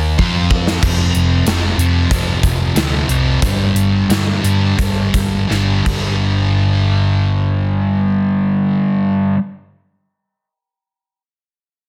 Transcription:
0.00 0.14 D#2 loud
0.00 0.17 D#3 medium
0.00 0.17 A#3 medium
0.00 0.18 D#4 loud
0.18 0.78 F2 medium
0.18 0.81 F3 medium
0.18 0.81 C4 loud
0.18 0.81 F4 loud
0.18 kick medium
0.51 kick medium
0.67 snare medium
0.83 1.09 F1 medium
0.83 1.46 F2 loud
0.83 1.46 C3 medium
0.83 1.46 F3 loud
0.83 kick loud
0.83 crash medium
1.15 1.41 F1 medium
1.15 closed hi-hat medium
1.47 1.73 F1 medium
1.47 1.77 F2 medium
1.47 1.78 C3 medium
1.47 1.78 F3 medium
1.47 snare loud
1.47 closed hi-hat medium
1.78 2.04 F2 medium
1.78 2.10 F2 medium
1.78 2.11 C3 medium
1.78 2.11 F3 medium
1.78 closed hi-hat medium
2.11 2.37 F1 medium
2.11 2.75 F2 medium
2.11 2.75 C3 medium
2.11 2.76 F3 loud
2.11 kick loud
2.11 closed hi-hat medium
2.43 2.70 F1 medium
2.43 kick medium
2.43 closed hi-hat medium
2.75 3.02 D2 medium
2.75 3.08 F2 medium
2.75 3.09 C3 medium
2.75 3.09 F3 medium
2.75 snare loud
2.75 closed hi-hat medium
3.09 3.36 C2 medium
3.09 3.40 F2 medium
3.09 3.40 C3 medium
3.09 3.40 F3 medium
3.09 closed hi-hat medium
3.42 3.70 G1 medium
3.42 4.09 G2 medium
3.42 4.09 D3 medium
3.42 4.09 G3 loud
3.42 kick loud
3.42 closed hi-hat medium
3.74 4.03 G1 medium
3.74 closed hi-hat medium
4.09 4.37 G2 medium
4.09 4.42 G2 medium
4.09 4.42 D3 medium
4.09 4.43 G3 medium
4.09 snare loud
4.09 closed hi-hat medium
4.43 4.77 G2 medium
4.43 4.72 G2 medium
4.43 4.77 D3 medium
4.43 4.77 G3 medium
4.43 closed hi-hat medium
4.78 5.08 G1 medium
4.78 5.47 G2 medium
4.78 5.48 D3 loud
4.78 5.48 G3 loud
4.78 kick loud
4.78 closed hi-hat medium
5.14 5.44 G1 medium
5.14 kick medium
5.14 closed hi-hat medium
5.48 5.80 G1 medium
5.48 5.84 G2 medium
5.48 5.85 D3 medium
5.48 5.86 G3 medium
5.48 snare soft
5.85 9.07 G1 medium
5.85 9.35 G2 medium
5.85 9.37 D3 medium
5.85 9.38 G3 medium
5.85 kick medium
5.85 crash medium

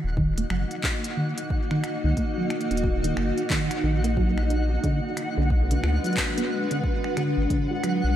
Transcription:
0.00 4.80 A#3 medium
0.00 4.80 D#4 medium
0.00 4.80 F#4 medium
0.00 4.80 D#5 medium
0.00 8.16 F#5 medium
0.04 0.45 D#1 loud
0.17 0.34 D#3 medium
0.17 kick loud
0.38 0.48 A#3 medium
0.38 closed hi-hat medium
0.50 0.65 F#1 medium
0.50 0.70 F#3 medium
0.50 finger snap medium
0.71 closed hi-hat medium
0.84 1.06 D#4 medium
0.84 kick loud
0.84 clap loud
1.04 1.15 A#3 medium
1.04 closed hi-hat medium
1.17 1.34 D#3 medium
1.38 closed hi-hat medium
1.50 kick loud
1.71 1.83 D#3 medium
1.71 finger snap soft
1.84 finger snap medium
1.84 closed hi-hat soft
2.04 2.13 C#2 medium
2.04 2.15 D#3 medium
2.17 2.34 A#3 medium
2.17 kick loud
2.17 closed hi-hat medium
2.38 2.50 F#3 medium
2.50 finger snap medium
2.50 closed hi-hat soft
2.61 closed hi-hat soft
2.71 3.11 D#1 medium
2.71 2.85 D#4 medium
2.71 closed hi-hat medium
2.77 closed hi-hat medium
2.84 3.00 A#3 medium
2.84 kick loud
3.04 3.15 D#3 medium
3.04 closed hi-hat medium
3.17 3.32 F#1 medium
3.17 finger snap medium
3.38 closed hi-hat medium
3.50 3.70 D#3 loud
3.50 kick loud
3.50 clap loud
3.71 finger snap soft
3.71 closed hi-hat medium
3.84 4.78 A#1 medium
3.84 4.00 D#3 medium
4.04 4.15 A#3 medium
4.04 closed hi-hat medium
4.17 4.37 F#3 medium
4.17 kick loud
4.38 finger snap soft
4.50 4.72 D#4 medium
4.50 closed hi-hat medium
4.71 4.81 A#3 medium
4.84 5.00 D3 medium
4.84 8.16 G#3 medium
4.84 8.16 D4 medium
4.84 8.16 F#4 medium
4.84 8.16 B4 medium
4.84 kick loud
4.84 closed hi-hat medium
5.17 finger snap soft
5.17 closed hi-hat medium
5.38 5.78 B1 medium
5.38 5.50 D3 loud
5.50 kick loud
5.71 5.81 D3 medium
5.71 closed hi-hat medium
5.84 5.99 D2 medium
5.84 6.00 F#4 medium
5.84 finger snap medium
6.04 6.16 F#3 medium
6.04 closed hi-hat soft
6.06 closed hi-hat soft
6.13 closed hi-hat soft
6.17 kick loud
6.17 clap loud
6.17 closed hi-hat soft
6.24 closed hi-hat soft
6.28 closed hi-hat soft
6.37 6.52 B3 medium
6.37 closed hi-hat medium
6.50 6.67 G#3 medium
6.71 6.81 D3 medium
6.71 closed hi-hat medium
6.84 kick loud
7.04 finger snap soft
7.17 7.37 D3 loud
7.17 finger snap soft
7.17 closed hi-hat soft
7.38 7.47 G#1 medium
7.50 7.67 D3 medium
7.50 kick loud
7.50 closed hi-hat medium
7.71 7.81 F#4 medium
7.84 8.03 F#3 medium
7.84 finger snap soft
7.84 closed hi-hat medium
8.04 8.16 B1 loud

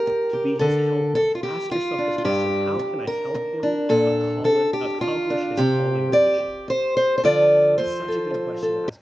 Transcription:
0.00 0.32 G4 medium
0.00 0.59 A#4 medium
0.07 muted steel-string acoustic guitar stroke medium
0.33 0.57 G4 medium
0.59 1.15 D3 medium
0.59 1.14 A4 loud
1.15 1.34 A4 loud
1.15 muted steel-string acoustic guitar stroke medium
1.35 1.42 F4 medium
1.43 1.70 G4 medium
1.71 2.17 F4 medium
1.71 muted steel-string acoustic guitar stroke medium
1.98 3.63 D4 medium
2.18 2.25 F4 medium
2.25 2.78 G2 medium
2.25 3.07 G4 loud
2.79 muted steel-string acoustic guitar stroke medium
3.07 3.89 A#4 loud
3.34 muted steel-string acoustic guitar stroke medium
3.63 5.30 D4 soft
3.89 4.43 A#2 medium
3.89 4.43 A4 loud
4.44 4.73 A4 loud
4.44 muted steel-string acoustic guitar stroke medium
4.73 5.01 G4 medium
5.01 5.57 F4 medium
5.01 muted steel-string acoustic guitar stroke medium
5.30 5.61 D4 medium
5.57 6.11 C3 medium
5.57 6.39 G4 loud
6.12 6.69 D5 loud
6.12 muted steel-string acoustic guitar stroke medium
6.40 7.20 G4 soft
6.68 6.95 C5 loud
6.68 muted steel-string acoustic guitar stroke medium
6.97 7.17 C5 loud
7.18 7.24 C5 medium
7.23 7.78 D3 medium
7.23 8.88 F3 medium
7.23 8.85 F4 medium
7.23 8.08 A4 medium
7.23 7.77 D5 loud
7.78 8.88 C5 loud
7.78 muted steel-string acoustic guitar stroke medium
8.08 8.62 A4 soft
8.34 muted steel-string acoustic guitar stroke medium
8.63 8.89 A4 medium

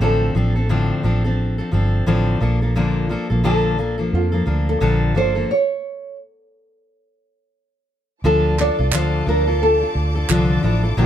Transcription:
0.00 0.29 A1 loud
0.00 0.35 A2 medium
0.00 0.35 D3 medium
0.00 0.33 F3 medium
0.00 0.35 C4 medium
0.00 0.35 D4 medium
0.00 0.36 A4 medium
0.00 0.67 A4 medium
0.35 0.92 A1 medium
0.35 0.56 F3 medium
0.35 0.56 C4 medium
0.35 0.55 D4 medium
0.35 0.54 A4 medium
0.56 0.69 F3 soft
0.56 0.69 C4 soft
0.56 0.69 D4 soft
0.56 0.70 A4 soft
0.69 1.04 A2 medium
0.69 1.04 D3 medium
0.69 1.02 F3 medium
0.69 1.03 C4 medium
0.69 1.04 D4 medium
0.69 1.05 A4 medium
1.03 1.60 A1 medium
1.03 1.24 F3 medium
1.03 1.25 C4 medium
1.03 1.24 D4 medium
1.03 1.23 A4 medium
1.24 1.60 F3 soft
1.24 1.59 C4 medium
1.24 1.58 D4 medium
1.24 1.57 A4 medium
1.58 1.70 F3 soft
1.58 1.72 C4 soft
1.58 1.72 D4 soft
1.58 1.72 A4 soft
1.72 2.01 G1 medium
1.72 2.06 F3 medium
1.72 2.06 C4 medium
1.72 2.07 D4 medium
1.72 2.07 A4 medium
2.06 2.35 A1 medium
2.06 2.41 A2 medium
2.06 2.41 D3 medium
2.06 2.39 F3 medium
2.06 2.41 C4 medium
2.06 2.41 D4 medium
2.06 2.42 A4 medium
2.41 3.15 A#1 medium
2.41 2.62 F3 medium
2.41 2.62 A#3 medium
2.41 2.61 D4 medium
2.41 2.60 A4 medium
2.62 2.75 F3 soft
2.62 2.75 A#3 soft
2.62 2.76 D4 soft
2.62 2.76 A4 soft
2.75 3.10 A#2 medium
2.75 3.10 D3 medium
2.75 3.08 F3 medium
2.75 3.09 A#3 medium
2.75 3.10 D4 medium
2.75 3.47 F4 medium
2.75 3.11 A4 medium
3.09 3.30 F3 medium
3.09 3.30 A#3 medium
3.09 3.30 D4 medium
3.09 3.29 A4 medium
3.30 4.09 A#1 medium
3.30 3.43 F3 soft
3.30 3.44 A#3 soft
3.30 3.44 D4 soft
3.30 3.44 A4 medium
3.44 3.78 A#2 medium
3.44 3.79 D3 medium
3.44 3.76 F3 medium
3.44 3.77 A#3 medium
3.44 3.78 D4 medium
3.44 4.09 A4 medium
3.44 3.79 A4 medium
3.78 3.99 F3 soft
3.78 3.98 A#3 medium
3.78 3.98 D4 medium
3.78 3.97 A4 medium
3.98 4.33 F3 soft
3.98 4.32 A#3 soft
3.98 4.32 D4 medium
3.98 4.31 A4 soft
4.13 4.41 F2 medium
4.13 4.70 F4 medium
4.32 4.44 F3 soft
4.32 4.45 A#3 soft
4.32 4.46 D4 soft
4.32 4.47 A4 soft
4.46 4.75 D2 medium
4.46 4.80 F3 medium
4.46 4.80 A#3 medium
4.46 4.81 D4 medium
4.46 4.81 A4 medium
4.69 5.17 A4 medium
4.80 5.16 A#1 medium
4.80 5.15 A#2 medium
4.80 5.16 D3 medium
4.80 5.14 F3 medium
4.80 5.15 A#3 medium
4.80 5.15 D4 medium
4.80 5.16 A4 medium
5.15 5.44 G1 medium
5.15 5.36 F3 medium
5.15 5.36 A#3 medium
5.15 5.35 D4 medium
5.15 5.34 A4 medium
5.15 5.50 C5 loud
5.35 5.51 F3 soft
5.35 5.50 A#3 soft
5.35 5.50 D4 soft
5.35 5.49 A4 soft
5.51 6.15 C#5 medium
8.24 8.69 D2 loud
8.24 8.59 D3 medium
8.24 10.95 F3 medium
8.24 8.57 F3 medium
8.24 8.58 D4 medium
8.24 8.58 F4 medium
8.24 8.57 A4 medium
8.24 8.59 A4 medium
8.24 10.95 D5 medium
8.24 10.95 A5 medium
8.24 11.05 D6 medium
8.58 8.79 F3 medium
8.58 8.79 D4 medium
8.58 8.78 F4 medium
8.58 8.77 A4 medium
8.58 8.95 D5 loud
8.58 clap medium
8.78 8.91 C2 medium
8.78 8.92 D4 soft
8.78 8.93 F4 soft
8.78 8.93 A4 soft
8.92 9.21 D2 medium
8.92 9.27 D3 medium
8.92 9.25 F3 medium
8.92 9.26 D4 medium
8.92 9.27 F4 medium
8.92 9.27 A4 medium
8.92 9.28 C5 loud
8.92 clap medium
9.26 9.83 D2 medium
9.26 9.47 F3 medium
9.26 9.48 D4 medium
9.26 9.47 F4 medium
9.26 9.46 A4 medium
9.26 9.62 A#4 loud
9.47 9.82 D4 soft
9.47 9.81 F4 soft
9.47 9.80 A4 soft
9.63 10.33 A4 medium
9.81 10.16 D4 soft
9.81 10.15 F4 soft
9.81 10.14 A4 soft
9.95 10.23 D2 medium
10.15 10.29 D4 soft
10.15 10.29 F4 soft
10.15 10.29 A4 medium
10.29 10.58 C2 medium
10.29 10.64 D3 medium
10.29 10.61 F3 medium
10.29 10.62 D4 medium
10.29 10.62 F4 medium
10.29 10.63 F4 medium
10.29 10.64 A4 medium
10.29 clap medium
10.63 10.92 A1 medium
10.63 10.84 F3 medium
10.63 10.84 D4 medium
10.63 10.99 E4 medium
10.63 10.83 F4 medium
10.63 10.82 A4 medium
10.83 10.97 D4 soft
10.83 10.98 F4 soft
10.83 10.97 A4 medium
10.97 11.05 A#1 loud
10.97 11.05 A#2 medium
10.97 11.05 D3 medium
10.97 11.05 F3 medium
10.97 11.05 A#3 medium
10.97 11.05 D4 medium
10.97 11.05 F4 medium
10.97 11.05 G4 medium
10.97 11.05 A#4 medium
10.97 11.05 G5 medium

